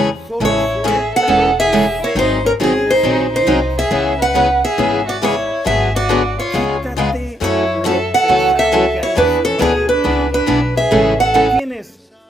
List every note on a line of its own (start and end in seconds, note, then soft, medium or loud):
0.00 0.24 E2 medium
0.40 1.10 A1 medium
0.40 0.62 C#3 medium
0.40 0.63 E3 medium
0.40 0.63 G#3 medium
0.40 0.63 A3 medium
0.40 0.63 C#4 medium
0.40 0.63 E4 medium
0.40 0.83 E4 medium
0.40 0.63 G#4 medium
0.40 0.63 A4 medium
0.45 0.87 C#5 medium
0.84 0.96 C#3 medium
0.84 0.96 E3 medium
0.84 0.96 G#3 medium
0.84 0.96 A3 medium
0.84 0.96 C#4 medium
0.84 0.96 E4 medium
0.84 0.96 G#4 medium
0.84 1.12 G#4 medium
0.84 0.96 A4 medium
0.84 1.12 E5 medium
1.15 1.55 A4 medium
1.15 1.59 F#5 medium
1.27 1.98 E1 medium
1.27 1.50 C#3 medium
1.27 1.50 E3 medium
1.27 1.50 G#3 medium
1.27 1.50 A3 medium
1.27 1.50 C#4 medium
1.27 1.50 E4 medium
1.27 1.50 G#4 medium
1.27 1.50 A4 medium
1.59 1.99 G#4 medium
1.59 1.99 E5 medium
1.73 1.84 C#3 medium
1.73 1.84 E3 medium
1.73 1.84 G#3 medium
1.73 1.84 A3 medium
1.73 1.84 C#4 medium
1.73 1.84 E4 medium
1.73 1.85 G#4 medium
1.73 1.84 A4 medium
2.02 2.16 E4 medium
2.02 2.18 C#5 medium
2.15 2.51 G#1 medium
2.15 2.38 D#3 medium
2.15 2.38 F#3 medium
2.15 2.38 C4 medium
2.15 2.38 D#4 medium
2.15 2.43 D#4 medium
2.15 2.38 G#4 medium
2.15 2.43 C5 medium
2.44 2.51 C#4 medium
2.44 2.51 A#4 medium
2.60 2.97 G#1 medium
2.60 2.71 D#3 medium
2.60 2.72 F#3 medium
2.60 2.86 C4 medium
2.60 2.72 C4 medium
2.60 2.72 D#4 medium
2.60 2.72 G#4 medium
2.60 2.90 G#4 medium
2.88 3.29 D#4 medium
2.88 3.34 C5 medium
3.03 3.41 A#1 medium
3.03 3.25 D#3 medium
3.03 3.25 F#3 medium
3.03 3.26 C4 medium
3.03 3.26 D#4 medium
3.03 3.26 G#4 medium
3.33 3.73 D#4 medium
3.33 3.78 C5 medium
3.47 3.84 C2 medium
3.47 3.59 D#3 medium
3.47 3.59 F#3 medium
3.47 3.59 C4 medium
3.47 3.59 D#4 medium
3.47 3.59 G#4 medium
3.77 4.17 G#4 medium
3.77 4.22 E5 medium
3.91 4.61 C#2 medium
3.91 4.13 C#3 medium
3.91 4.13 E3 medium
3.91 4.13 G#3 medium
3.91 4.13 B3 medium
3.91 4.13 C#4 medium
3.91 4.13 E4 medium
3.91 4.13 G#4 medium
4.20 4.60 B4 medium
4.20 4.64 F#5 loud
4.34 4.46 C#3 medium
4.34 4.46 E3 medium
4.34 4.47 G#3 medium
4.34 4.46 B3 medium
4.34 4.47 C#4 medium
4.34 4.47 E4 medium
4.34 4.47 G#4 medium
4.64 5.04 G#4 medium
4.64 5.09 E5 medium
4.78 5.48 G#1 medium
4.78 5.00 C#3 medium
4.78 5.00 E3 medium
4.78 5.00 G#3 medium
4.78 5.00 B3 medium
4.78 5.00 C#4 medium
4.78 5.01 E4 medium
4.78 5.01 G#4 medium
5.07 5.22 F#4 medium
5.07 5.24 D5 medium
5.22 5.34 C#3 medium
5.22 5.34 E3 medium
5.22 5.34 G#3 medium
5.22 5.34 B3 medium
5.22 5.34 C#4 medium
5.22 5.34 E4 medium
5.22 5.64 E4 medium
5.22 5.34 G#4 medium
5.22 5.66 C#5 medium
5.65 6.36 G#1 medium
5.65 5.87 D3 medium
5.65 5.87 F#3 medium
5.65 5.88 B3 medium
5.65 5.88 F#4 medium
5.65 5.88 G#4 medium
5.65 5.93 G#4 medium
5.65 5.92 E5 medium
5.95 6.35 F#4 medium
5.95 6.39 D5 medium
6.09 6.21 D3 medium
6.09 6.21 F#3 medium
6.09 6.21 B3 medium
6.09 6.22 F#4 medium
6.09 6.22 G#4 medium
6.38 6.79 F4 medium
6.38 6.79 C#5 medium
6.53 7.24 C#2 medium
6.53 6.75 C#3 medium
6.53 6.75 G#3 medium
6.53 6.75 B3 medium
6.53 6.76 F4 medium
6.53 6.76 G#4 medium
6.96 7.09 C#3 medium
6.96 7.09 G#3 medium
6.96 7.09 B3 medium
6.96 7.09 F4 medium
6.96 7.09 G#4 medium
7.40 8.11 F#2 medium
7.40 7.62 C#3 medium
7.40 7.63 E3 medium
7.40 7.63 F#3 medium
7.40 7.63 A3 medium
7.40 7.63 C#4 medium
7.40 7.63 E4 medium
7.40 7.83 E4 medium
7.40 7.63 F#4 medium
7.40 7.64 A4 medium
7.40 7.83 C#5 medium
7.84 7.96 C#3 medium
7.84 7.96 E3 medium
7.84 7.97 F#3 medium
7.84 7.96 A3 medium
7.84 7.97 C#4 medium
7.84 7.97 E4 medium
7.84 7.97 F#4 medium
7.84 8.12 A4 medium
7.84 7.97 A4 medium
7.84 8.12 E5 medium
8.14 8.54 A4 medium
8.14 8.54 F#5 loud
8.28 8.99 C#2 medium
8.28 8.50 C#3 medium
8.28 8.50 E3 medium
8.28 8.51 F#3 medium
8.28 8.51 A3 medium
8.28 8.51 C#4 medium
8.28 8.51 E4 medium
8.28 8.51 F#4 medium
8.28 8.51 A4 medium
8.57 8.97 A4 medium
8.57 8.99 E5 medium
8.72 8.84 C#3 medium
8.72 8.84 E3 medium
8.72 8.84 F#3 medium
8.72 8.84 A3 medium
8.72 8.84 C#4 medium
8.72 8.84 E4 medium
8.72 8.85 F#4 loud
8.72 8.85 A4 medium
9.03 9.17 E4 medium
9.03 9.18 C#5 medium
9.15 9.51 E2 medium
9.15 9.38 E3 medium
9.15 9.38 B3 medium
9.15 9.38 D4 medium
9.15 9.43 D4 medium
9.15 9.38 G#4 medium
9.15 9.38 B4 medium
9.15 9.43 B4 medium
9.45 9.60 C#4 medium
9.45 9.61 A4 medium
9.59 9.97 D2 medium
9.59 9.71 E3 medium
9.59 9.71 B3 medium
9.59 9.87 B3 medium
9.59 9.72 D4 medium
9.59 9.72 G#4 medium
9.59 9.87 G#4 medium
9.59 9.72 B4 medium
9.89 10.30 D4 medium
9.89 10.29 B4 medium
10.04 10.41 C#2 medium
10.04 10.26 E3 medium
10.04 10.26 B3 medium
10.04 10.26 D4 medium
10.04 10.26 G#4 medium
10.04 10.26 B4 medium
10.33 10.73 D4 medium
10.33 10.74 B4 medium
10.46 10.85 B1 medium
10.46 10.58 E3 medium
10.46 10.59 B3 medium
10.46 10.59 D4 medium
10.46 10.59 G#4 medium
10.46 10.59 B4 medium
10.77 11.17 G#4 medium
10.77 11.17 E5 medium
10.91 11.59 A1 medium
10.91 11.13 C#3 medium
10.91 11.13 E3 medium
10.91 11.13 G#3 medium
10.91 11.13 A3 medium
10.91 11.13 C#4 medium
10.91 11.13 E4 medium
10.91 11.13 G#4 medium
10.91 11.13 A4 medium
11.20 11.59 A4 medium
11.20 11.59 F#5 loud
11.34 11.46 C#3 medium
11.34 11.46 E3 medium
11.34 11.46 G#3 medium
11.34 11.46 A3 medium
11.34 11.47 C#4 medium
11.34 11.47 E4 medium
11.34 11.47 G#4 medium
11.34 11.47 A4 medium